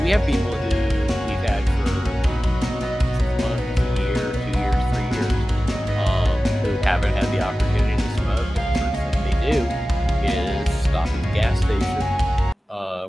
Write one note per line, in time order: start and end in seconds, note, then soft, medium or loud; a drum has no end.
0.00 0.10 F#1 medium
0.00 0.13 C#3 medium
0.00 0.14 F#3 medium
0.00 0.13 A#3 medium
0.00 0.11 C#4 medium
0.00 0.13 C#4 medium
0.00 0.11 F#4 medium
0.00 0.32 F#4 medium
0.00 0.11 G#4 medium
0.00 0.16 D#5 loud
0.12 0.29 F#1 medium
0.12 0.54 F#3 soft
0.12 0.51 A#3 medium
0.12 0.23 B3 medium
0.12 0.50 C#4 medium
0.12 0.30 C#4 medium
0.12 0.30 F#4 medium
0.12 0.31 A#4 medium
0.12 0.32 C#5 medium
0.12 kick medium
0.12 ride medium
0.23 0.52 C#4 medium
0.32 0.48 F#1 medium
0.32 0.49 C#4 medium
0.32 1.10 F#4 medium
0.32 0.49 F#4 medium
0.32 0.50 G#4 medium
0.32 0.54 A#4 medium
0.32 snare loud
0.32 ride medium
0.51 0.67 F1 medium
0.51 0.71 F#3 soft
0.51 0.71 A#3 soft
0.51 0.62 B3 medium
0.51 0.71 C#4 soft
0.51 0.68 C#4 medium
0.51 0.69 F#4 medium
0.51 0.69 A#4 medium
0.51 0.69 C#5 medium
0.51 ride medium
0.62 1.28 C#4 medium
0.70 0.87 F#1 loud
0.70 0.90 F#2 medium
0.70 0.90 C#3 medium
0.70 0.89 F#3 medium
0.70 0.89 A#3 medium
0.70 0.87 C#4 medium
0.70 0.89 C#4 medium
0.70 0.88 F#4 medium
0.70 0.88 A#4 loud
0.70 1.43 C#5 medium
0.70 kick loud
0.70 ride medium
0.90 1.06 F#1 medium
0.90 1.08 F#2 medium
0.90 1.09 C#3 medium
0.90 1.10 F#3 medium
0.90 1.10 A#3 medium
0.90 1.06 C#4 medium
0.90 1.09 C#4 medium
0.90 1.07 F#4 medium
0.90 1.07 A#4 medium
0.90 kick loud
0.90 ride medium
1.08 1.25 F#1 medium
1.08 1.29 F#2 medium
1.08 1.29 C#3 medium
1.08 1.29 F#3 medium
1.08 1.29 A#3 loud
1.08 1.25 C#4 medium
1.08 1.28 C#4 medium
1.08 1.86 F#4 medium
1.08 1.26 F#4 medium
1.08 1.27 A#4 medium
1.08 snare loud
1.08 ride medium
1.27 1.44 F#1 medium
1.27 1.49 A#3 medium
1.27 1.44 C#4 loud
1.27 1.48 C#4 medium
1.27 1.45 F#4 medium
1.27 1.45 G#4 loud
1.27 ride medium
1.32 1.48 F#3 soft
1.47 1.64 F#1 loud
1.47 1.67 C#3 medium
1.47 1.68 F#3 medium
1.47 1.68 A#3 medium
1.47 1.64 C#4 loud
1.47 1.64 F#4 medium
1.47 1.65 G#4 loud
1.47 kick medium
1.47 ride medium
1.51 1.66 C#4 medium
1.66 1.82 F#1 medium
1.66 2.06 A#3 medium
1.66 1.77 B3 medium
1.66 1.83 C#4 medium
1.66 2.04 C#4 medium
1.66 1.83 F#4 medium
1.66 1.84 A#4 loud
1.66 kick medium
1.66 ride medium
1.71 2.08 F#3 medium
1.77 2.05 C#4 medium
1.86 2.02 F#1 medium
1.86 2.02 C#4 medium
1.86 5.37 F#4 medium
1.86 2.03 F#4 medium
1.86 2.03 A#4 loud
1.86 snare medium
1.86 ride medium
2.05 2.21 A#1 medium
2.05 2.25 F#3 medium
2.05 2.25 A#3 medium
2.05 2.25 C#4 medium
2.05 2.22 C#4 medium
2.05 2.22 F#4 medium
2.05 2.23 A#4 loud
2.05 kick medium
2.05 ride medium
2.24 2.40 B1 loud
2.24 2.44 B2 medium
2.24 2.44 F#3 loud
2.24 2.44 B3 loud
2.24 2.41 D#4 loud
2.24 2.43 D#4 loud
2.24 2.41 F#4 medium
2.24 2.42 B4 loud
2.24 kick loud
2.24 ride medium
2.44 2.59 B1 loud
2.44 2.62 B2 medium
2.44 2.63 F#3 medium
2.44 2.63 B3 medium
2.44 2.60 D#4 medium
2.44 2.63 D#4 medium
2.44 2.61 F#4 medium
2.44 2.61 B4 loud
2.44 kick loud
2.44 ride medium
2.61 2.79 B1 medium
2.61 2.82 B2 medium
2.61 2.82 F#3 medium
2.61 2.82 B3 medium
2.61 2.79 D#4 medium
2.61 2.81 D#4 medium
2.61 2.79 F#4 medium
2.61 2.79 C#5 medium
2.61 2.80 D#5 loud
2.61 snare loud
2.61 ride medium
2.81 2.98 B1 loud
2.81 3.02 B3 medium
2.81 2.98 D#4 medium
2.81 3.01 D#4 medium
2.81 2.99 F#4 medium
2.81 2.99 B4 medium
2.81 3.22 D#5 medium
2.81 snare soft
2.81 ride medium
2.85 3.01 F#3 soft
3.00 3.16 B1 loud
3.00 3.20 B2 medium
3.00 3.21 F#3 medium
3.00 3.20 B3 medium
3.00 3.17 D#4 medium
3.00 3.18 D#4 medium
3.00 3.18 F#4 medium
3.00 3.18 C#5 medium
3.00 kick medium
3.00 ride medium
3.19 3.35 B1 medium
3.19 3.60 F#3 soft
3.19 3.59 B3 soft
3.19 3.36 D#4 medium
3.19 3.58 D#4 medium
3.19 3.36 F#4 medium
3.19 3.37 A#4 medium
3.19 3.60 C#5 loud
3.19 kick medium
3.19 ride medium
3.39 3.55 B1 medium
3.39 3.55 D#4 medium
3.39 4.15 D#4 medium
3.39 3.56 F#4 medium
3.39 3.56 G#4 medium
3.39 snare medium
3.39 ride medium
3.58 3.74 A#1 medium
3.58 3.77 F#3 soft
3.58 3.78 B3 soft
3.58 3.77 D#4 medium
3.58 3.74 D#4 medium
3.58 3.75 F#4 medium
3.58 3.76 A#4 medium
3.58 3.76 B4 medium
3.58 ride medium
3.77 3.93 B1 loud
3.77 3.96 B2 medium
3.77 3.96 F#3 medium
3.77 3.96 B3 medium
3.77 3.94 D#4 medium
3.77 3.95 D#4 medium
3.77 3.94 F#4 medium
3.77 3.95 G#4 loud
3.77 3.95 B4 medium
3.77 kick loud
3.77 ride medium
3.96 4.12 B1 loud
3.96 4.14 B2 medium
3.96 4.15 F#3 medium
3.96 4.16 B3 medium
3.96 4.15 D#4 medium
3.96 4.13 D#4 medium
3.96 4.13 F#4 medium
3.96 4.38 B4 medium
3.96 4.14 B4 medium
3.96 kick medium
3.96 ride medium
4.15 4.31 B1 loud
4.15 4.34 B2 medium
4.15 4.35 F#3 medium
4.15 4.35 B3 medium
4.15 4.32 D#4 medium
4.15 4.33 D#4 loud
4.15 4.32 F#4 medium
4.15 4.32 C#5 medium
4.15 snare loud
4.15 ride medium
4.34 4.50 B1 medium
4.34 4.54 F#3 soft
4.34 4.55 B3 soft
4.34 4.51 D#4 medium
4.34 4.54 D#4 medium
4.34 4.51 F#4 medium
4.34 4.52 B4 medium
4.34 4.56 D#5 loud
4.34 ride medium
4.53 4.69 B1 loud
4.53 4.73 B2 medium
4.53 4.74 F#3 medium
4.53 4.74 B3 medium
4.53 4.70 D#4 medium
4.53 4.70 F#4 medium
4.53 4.70 B4 loud
4.53 5.12 F#5 loud
4.53 kick loud
4.53 ride medium
4.57 4.72 D#4 medium
4.72 4.88 B1 loud
4.72 5.12 B3 soft
4.72 4.89 D#4 medium
4.72 5.11 D#4 soft
4.72 4.89 F#4 medium
4.72 4.90 B4 medium
4.72 kick medium
4.72 ride medium
4.76 5.14 F#3 soft
4.91 5.07 B1 loud
4.91 5.08 D#4 medium
4.91 5.68 D#4 medium
4.91 5.08 F#4 medium
4.91 5.09 B4 medium
4.91 snare medium
5.09 5.42 G#1 loud
5.09 5.30 B3 soft
5.09 5.31 D#4 medium
5.09 5.43 F#4 medium
5.09 5.43 G#4 medium
5.09 5.44 B4 medium
5.09 snare medium
5.14 5.30 F#3 soft
5.21 snare medium
5.30 5.49 G#2 medium
5.30 5.50 D#3 medium
5.30 5.50 F#3 loud
5.30 5.49 B3 medium
5.30 5.49 D#4 medium
5.30 kick loud
5.30 hi-hat pedal medium
5.30 ride medium
5.47 5.65 G#1 loud
5.47 5.69 B3 medium
5.47 5.69 D#4 medium
5.47 5.65 F#4 medium
5.47 5.65 G#4 medium
5.47 5.66 A#4 loud
5.47 kick medium
5.47 ride medium
5.51 5.68 G#2 medium
5.51 5.68 D#3 medium
5.51 5.69 F#3 medium
5.67 5.84 G#1 loud
5.67 5.88 G#2 medium
5.67 5.88 D#3 medium
5.67 5.89 F#3 medium
5.67 5.89 B3 medium
5.67 5.87 D#4 loud
5.67 5.84 F#4 medium
5.67 5.85 G#4 medium
5.67 5.85 C#5 medium
5.67 5.87 D#5 loud
5.67 snare loud
5.67 ride medium
5.86 6.03 G#1 medium
5.86 6.08 B3 medium
5.86 6.07 D#4 medium
5.86 6.03 F#4 medium
5.86 6.04 G#4 medium
5.86 6.04 B4 medium
5.86 6.26 D#5 loud
5.86 ride medium
5.91 6.07 F#3 soft
6.06 6.22 G#1 medium
6.06 6.26 D#3 medium
6.06 6.27 F#3 medium
6.06 6.26 B3 medium
6.06 6.25 D#4 medium
6.06 6.23 F#4 medium
6.06 6.23 G#4 medium
6.06 6.24 B4 medium
6.06 kick loud
6.06 ride medium
6.25 6.41 G#1 loud
6.25 6.65 F#3 soft
6.25 6.64 B3 medium
6.25 6.62 D#4 medium
6.25 6.42 F#4 medium
6.25 6.43 G#4 medium
6.25 6.43 B4 medium
6.25 6.63 C#5 loud
6.25 kick medium
6.25 ride soft
6.45 6.61 G#1 medium
6.45 7.21 D#4 medium
6.45 6.61 F#4 medium
6.45 6.62 G#4 medium
6.45 6.62 B4 medium
6.45 snare loud
6.45 ride medium
6.63 6.80 F#1 medium
6.63 6.83 F#3 soft
6.63 6.84 B3 soft
6.63 6.83 D#4 medium
6.63 6.80 F#4 medium
6.63 6.81 G#4 medium
6.63 6.81 B4 loud
6.63 6.81 B4 medium
6.63 ride medium
6.82 6.99 G#1 loud
6.82 7.02 G#2 medium
6.82 7.03 D#3 medium
6.82 7.03 F#3 medium
6.82 7.02 B3 medium
6.82 7.01 D#4 medium
6.82 6.99 F#4 medium
6.82 6.99 G#4 medium
6.82 7.00 C#5 loud
6.82 7.00 D#5 loud
6.82 kick loud
6.82 ride medium
7.01 7.18 G#1 medium
7.01 7.21 G#2 medium
7.01 7.21 D#3 medium
7.01 7.22 F#3 medium
7.01 7.22 B3 medium
7.01 7.22 D#4 medium
7.01 7.18 F#4 medium
7.01 7.18 G#4 medium
7.01 7.19 B4 medium
7.01 8.12 D#5 loud
7.01 kick loud
7.01 ride medium
7.20 7.37 G#1 medium
7.20 7.41 G#2 medium
7.20 7.41 D#3 medium
7.20 7.41 F#3 medium
7.20 7.41 B3 medium
7.20 7.40 D#4 medium
7.20 7.37 F#4 medium
7.20 7.38 G#4 medium
7.20 7.38 B4 medium
7.20 snare loud
7.20 ride medium
7.40 7.56 G#1 medium
7.40 7.61 B3 soft
7.40 7.60 D#4 medium
7.40 7.56 F#4 medium
7.40 7.57 G#4 medium
7.40 7.57 B4 medium
7.40 snare soft
7.40 ride medium
7.44 7.60 F#3 soft
7.58 7.76 G#1 loud
7.58 7.79 D#3 medium
7.58 7.80 F#3 medium
7.58 7.75 F#4 loud
7.58 7.76 G#4 loud
7.58 7.76 B4 loud
7.58 kick loud
7.58 ride medium
7.62 7.79 B3 medium
7.62 7.78 D#4 medium
7.78 7.95 G#1 loud
7.78 8.19 F#3 soft
7.78 8.18 B3 medium
7.78 8.17 D#4 medium
7.78 7.95 F#4 medium
7.78 7.95 G#4 medium
7.78 7.96 B4 loud
7.78 kick medium
7.78 ride medium
7.98 8.13 G#1 loud
7.98 8.21 D#4 medium
7.98 8.14 F#4 medium
7.98 8.15 G#4 medium
7.98 8.15 A#4 medium
7.98 snare loud
7.98 ride medium
8.16 8.49 C#2 loud
8.16 8.36 G#3 medium
8.16 8.36 C#4 medium
8.16 8.49 F4 medium
8.16 8.50 G#4 medium
8.16 8.50 C#5 loud
8.16 kick loud
8.16 ride medium
8.20 8.35 F3 medium
8.36 8.55 C#3 medium
8.36 8.56 F3 loud
8.36 8.55 G#3 loud
8.36 8.55 C#4 loud
8.36 ride medium
8.55 8.71 C#2 loud
8.55 8.73 C#3 medium
8.55 8.74 F3 medium
8.55 8.74 G#3 medium
8.55 8.75 C#4 medium
8.55 8.71 F4 medium
8.55 8.72 G#4 medium
8.55 8.72 A#4 medium
8.55 8.96 F5 loud
8.55 kick loud
8.55 ride medium
8.73 8.90 C#2 medium
8.73 8.94 C#3 medium
8.73 8.94 F3 medium
8.73 8.94 G#3 medium
8.73 8.92 C#4 medium
8.73 8.90 F4 medium
8.73 8.91 G#4 medium
8.73 8.91 C#5 medium
8.73 snare loud
8.73 ride medium
8.93 9.09 C#2 medium
8.93 9.12 F3 soft
8.93 9.13 G#3 soft
8.93 9.13 C#4 medium
8.93 9.10 F4 medium
8.93 9.11 G#4 medium
8.93 9.11 C#5 medium
8.93 9.16 D#5 loud
8.93 snare soft
8.93 ride medium
9.12 9.28 C#2 medium
9.12 9.32 C#3 medium
9.12 9.32 F3 medium
9.12 9.32 G#3 medium
9.12 9.31 C#4 medium
9.12 9.29 F4 medium
9.12 9.29 G#4 medium
9.12 9.30 C#5 loud
9.12 9.70 F5 loud
9.12 kick loud
9.12 ride medium
9.32 9.48 C#2 medium
9.32 9.72 F3 soft
9.32 9.70 G#3 medium
9.32 9.69 C#4 medium
9.32 9.48 F4 medium
9.32 9.49 G#4 medium
9.32 9.49 C#5 medium
9.32 kick medium
9.32 ride medium
9.50 9.67 C#2 loud
9.50 10.28 C#4 medium
9.50 9.67 F4 medium
9.50 9.68 G#4 medium
9.50 9.68 A#4 medium
9.50 snare loud
9.50 ride medium
9.70 9.86 B1 medium
9.70 9.88 F3 soft
9.70 9.89 G#3 medium
9.70 9.89 C#4 medium
9.70 9.86 F4 medium
9.70 9.87 G#4 medium
9.70 9.87 A#4 medium
9.70 11.01 F5 loud
9.70 ride medium
9.89 10.05 C#2 loud
9.89 10.08 C#3 medium
9.89 10.07 F3 medium
9.89 10.07 G#3 medium
9.89 10.06 C#4 medium
9.89 10.05 F4 loud
9.89 10.06 G#4 medium
9.89 10.06 B4 loud
9.89 kick loud
9.89 ride medium
10.07 10.24 C#2 loud
10.07 10.26 C#3 medium
10.07 10.26 F3 medium
10.07 10.27 G#3 medium
10.07 10.27 C#4 medium
10.07 10.25 F4 medium
10.07 10.25 G#4 medium
10.07 10.26 C#5 medium
10.07 kick loud
10.07 ride medium
10.27 10.43 C#2 medium
10.27 10.46 C#3 medium
10.27 10.47 F3 medium
10.27 10.47 G#3 loud
10.27 10.46 C#4 loud
10.27 10.44 F4 medium
10.27 10.44 G#4 medium
10.27 10.45 B4 loud
10.27 snare loud
10.27 ride medium
10.46 10.62 C#2 medium
10.46 10.66 F3 medium
10.46 10.66 G#3 medium
10.46 10.66 C#4 medium
10.46 10.63 F4 medium
10.46 10.64 G#4 medium
10.46 10.64 A#4 medium
10.46 ride medium
10.65 10.82 C#2 loud
10.65 10.85 C#3 medium
10.65 10.86 F3 medium
10.65 10.85 G#3 medium
10.65 10.84 C#4 medium
10.65 10.82 F4 loud
10.65 10.83 G#4 medium
10.65 10.83 A#4 loud
10.65 kick loud
10.65 ride medium
10.85 11.01 C#2 medium
10.85 11.24 F3 soft
10.85 11.23 G#3 medium
10.85 11.22 C#4 medium
10.85 11.01 F4 medium
10.85 11.02 G#4 medium
10.85 11.02 C#5 loud
10.85 kick medium
10.85 ride medium
11.04 11.20 C#2 medium
11.04 11.15 B3 medium
11.04 11.21 F4 medium
11.04 11.21 G#4 medium
11.04 11.22 B4 medium
11.04 snare medium
11.14 11.47 C#4 medium
11.14 high tom medium
11.22 11.39 F1 medium
11.22 11.43 F3 medium
11.22 11.43 G#3 medium
11.22 11.42 C#4 medium
11.22 11.39 F4 medium
11.22 11.40 G#4 medium
11.22 11.40 C#5 medium
11.22 mid tom medium
11.33 floor tom medium
11.42 11.58 F#1 loud
11.42 11.61 F#2 medium
11.42 11.62 C#3 medium
11.42 11.62 F#3 medium
11.42 11.62 A#3 loud
11.42 11.61 C#4 loud
11.42 11.59 F#4 loud
11.42 11.59 A#4 loud
11.42 11.60 C#5 loud
11.42 kick loud
11.42 hi-hat pedal medium
11.42 ride medium
11.61 11.78 F#1 loud
11.61 11.80 F#2 medium
11.61 11.80 C#3 medium
11.61 11.81 F#3 medium
11.61 11.81 A#3 medium
11.61 11.81 C#4 medium
11.61 11.78 F#4 medium
11.61 11.78 A#4 medium
11.61 11.79 C#5 loud
11.61 kick loud
11.61 ride medium
11.80 11.97 F#1 medium
11.80 12.00 F#2 medium
11.80 12.00 C#3 medium
11.80 12.01 F#3 medium
11.80 12.01 A#3 medium
11.80 12.00 C#4 medium
11.80 11.97 F#4 medium
11.80 11.97 A#4 medium
11.80 11.98 C#5 medium
11.80 12.02 F#5 medium
11.80 snare loud
11.80 ride medium
12.00 12.16 F#1 loud
12.00 12.20 A#3 soft
12.00 12.20 C#4 medium
12.00 12.16 F#4 medium
12.00 12.16 A#4 medium
12.00 12.17 C#5 medium
12.00 12.40 G#5 loud
12.00 snare soft
12.00 ride medium
12.04 12.20 F#3 soft
12.19 12.35 F#1 medium
12.19 12.39 C#3 medium
12.19 12.39 F#3 medium
12.19 12.39 A#3 medium
12.19 12.37 C#4 medium
12.19 12.35 F#4 medium
12.19 12.36 A#4 medium
12.19 12.36 C#5 loud
12.19 kick loud
12.19 ride medium
12.38 12.52 F#1 medium
12.38 12.52 F#3 soft
12.38 12.52 A#3 soft
12.38 12.52 C#4 medium
12.38 12.52 F#4 medium
12.38 12.52 A#4 medium
12.38 12.52 C#5 medium
12.38 12.52 A#5 loud
12.38 kick medium
12.38 ride medium